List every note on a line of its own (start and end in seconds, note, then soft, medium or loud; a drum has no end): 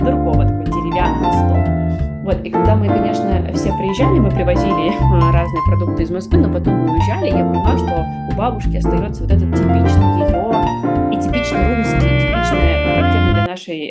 0.00 0.32 D2 loud
0.00 0.93 D3 medium
0.00 0.93 G3 medium
0.00 0.94 C4 medium
0.00 0.94 F4 medium
0.33 0.53 G1 loud
0.54 muted upright bass stroke soft
0.66 0.98 A1 loud
0.72 0.90 C6 medium
0.92 1.02 A5 loud
0.99 1.32 A#1 medium
0.99 1.19 D#3 medium
0.99 1.20 G#3 medium
0.99 1.20 C#4 medium
0.99 1.20 F#4 medium
1.05 1.23 A#5 loud
1.21 1.92 D3 medium
1.21 1.93 G3 medium
1.21 1.93 C4 medium
1.21 1.93 F4 medium
1.21 1.34 A5 loud
1.33 1.65 F2 loud
1.37 1.56 G5 medium
1.54 2.29 E5 medium
1.65 1.98 E2 loud
1.99 2.31 D2 medium
2.31 2.64 A2 loud
2.53 2.65 F3 medium
2.53 2.65 A#3 medium
2.53 2.65 E4 medium
2.53 2.65 A4 loud
2.65 2.97 G2 loud
2.87 3.30 B2 medium
2.87 3.31 A3 medium
2.87 3.31 D4 medium
2.87 3.30 E4 medium
2.87 3.31 F4 loud
2.98 3.31 A2 medium
3.31 3.64 E2 medium
3.53 3.65 D3 medium
3.53 3.65 G3 medium
3.53 3.65 C4 medium
3.53 3.65 E4 medium
3.64 3.84 D2 medium
3.70 3.88 A5 medium
3.86 4.00 B5 medium
3.86 muted upright bass stroke soft
3.97 4.30 C2 medium
3.97 4.18 D3 medium
3.97 4.18 G3 medium
3.97 4.19 C4 medium
3.97 4.19 E4 medium
4.03 4.21 C6 loud
4.23 4.33 E5 medium
4.30 4.63 B1 loud
4.36 4.55 G5 medium
4.54 4.97 A3 medium
4.54 4.97 D4 medium
4.54 4.97 E4 medium
4.54 4.98 F4 medium
4.54 4.66 B5 medium
4.64 4.84 A1 medium
4.70 4.88 C6 loud
4.85 4.99 B5 loud
4.85 muted upright bass stroke soft
4.99 5.31 C2 medium
4.99 5.21 A5 medium
5.21 5.32 C6 loud
5.32 5.52 D2 medium
5.37 5.55 B5 medium
5.53 5.97 C6 loud
5.53 muted upright bass stroke soft
5.65 5.97 G2 medium
5.87 5.98 D3 medium
5.87 5.98 G3 medium
5.87 5.98 C4 medium
5.87 5.98 E4 medium
5.98 6.30 A2 medium
6.31 6.64 E2 loud
6.31 6.51 D3 medium
6.31 6.51 G3 medium
6.31 6.51 C4 medium
6.31 6.51 E4 medium
6.64 6.96 B2 medium
6.64 6.84 D3 medium
6.64 6.84 G3 medium
6.64 6.84 C4 medium
6.64 6.85 E4 medium
6.64 6.86 G5 medium
6.87 6.98 A5 medium
6.97 7.30 G2 medium
6.97 7.19 A#5 loud
7.22 7.32 D5 medium
7.30 7.63 F2 loud
7.30 7.50 F3 medium
7.30 7.50 A#3 medium
7.30 7.50 E4 medium
7.30 7.51 A4 medium
7.35 7.53 F5 medium
7.54 7.65 A5 medium
7.64 7.96 E2 medium
7.64 7.83 F3 medium
7.64 7.83 A#3 medium
7.64 7.84 E4 medium
7.64 7.84 A4 medium
7.64 7.86 A#5 loud
7.87 8.61 G5 loud
7.96 8.29 D2 medium
8.30 8.63 A#1 loud
8.64 8.96 A1 medium
8.84 8.96 F3 medium
8.84 8.96 A#3 medium
8.84 8.96 E4 medium
8.84 8.96 A4 medium
8.97 9.10 D2 medium
9.08 9.18 A#1 medium
9.19 9.29 G1 medium
9.30 9.62 E2 loud
9.52 9.83 C3 medium
9.52 9.83 F3 medium
9.52 9.83 A#3 medium
9.52 9.83 E4 loud
9.62 9.95 F2 loud
9.69 9.86 F5 medium
9.84 10.27 D3 medium
9.84 10.27 G3 medium
9.84 10.27 C4 medium
9.84 10.28 G4 loud
9.84 9.97 G5 loud
9.96 10.28 G2 medium
10.01 10.19 A5 loud
10.20 10.31 D5 medium
10.28 10.61 A2 loud
10.34 10.52 F5 medium
10.50 10.62 D3 medium
10.50 10.62 G3 medium
10.50 10.62 C4 medium
10.50 10.62 F4 medium
10.50 10.64 A5 loud
10.63 10.95 A#2 loud
10.67 10.78 A#5 loud
10.83 11.27 D3 medium
10.83 11.27 G3 medium
10.83 11.27 C4 medium
10.83 11.28 F4 medium
10.95 11.28 F2 medium
11.28 11.60 A#1 medium
11.33 11.56 D4 medium
11.51 11.62 D3 medium
11.51 11.62 G3 medium
11.51 12.02 A#3 medium
11.51 11.62 C4 medium
11.51 11.62 F4 medium
11.61 11.94 D2 medium
11.84 12.27 C3 medium
11.84 12.28 D#3 medium
11.84 12.27 F3 medium
11.84 12.27 A#3 medium
11.95 12.27 C2 medium
12.01 12.36 D4 medium
12.27 12.61 A#1 loud
12.34 12.55 F4 medium
12.51 12.62 D3 medium
12.51 12.62 G3 medium
12.51 12.62 C4 medium
12.51 13.03 D4 medium
12.51 12.62 F4 medium
12.61 12.94 D2 medium
12.85 13.27 D3 medium
12.85 13.28 G3 medium
12.85 13.28 C4 medium
12.85 13.28 F4 medium
12.95 13.28 F2 medium
13.02 13.34 F4 loud
13.28 13.46 G#2 medium
13.34 13.46 F4 medium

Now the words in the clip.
другого, такой деревянный стол. Вот, и когда мы, конечно, все приезжали, мы привозили разные продукты из Москвы, но потом мы уезжали, и я понимала, что у бабушки остается вот этот типичный ее и типично русский, типичный, характерный для нашей